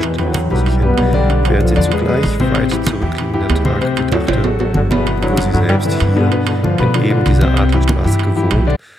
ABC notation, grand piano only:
X:1
M:4/4
L:1/8
Q:1/4=191
K:Em
V:1 name="Grand piano"
z [E,Bg]2 [G,GB]2 [G,GB]2 [D,Dd] | [D,Dd]2 [=F,=FA] [D,Dd] [^G,^GB] [G,GB]2 [C,Cc]- | [C,Cc] [E,EG]2 [E,EG]2 [E,EG]2 [C,Cc] | [C,Cc]2 [F,FA] [C,Cc] [F,FA] [F,FA]2 [B,,B,B]- |
[B,,B,B] [D,DE]2 [D,DE]2 [D,DE]2 [B,,B,B] | [B,,B,B]2 [D,D=F] [B,,B,B] [D,DF] [D,DF]2 [C,Cc]- | [C,Cc] [E,EG]2 [E,EG]2 [E,EG]2 [D,Dd] |]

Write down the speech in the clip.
still vor sich hin, während sie zugleich weit zurückliegender Tage gedachte, wo sie selbst hier in eben dieser Adlerstraße gewohnt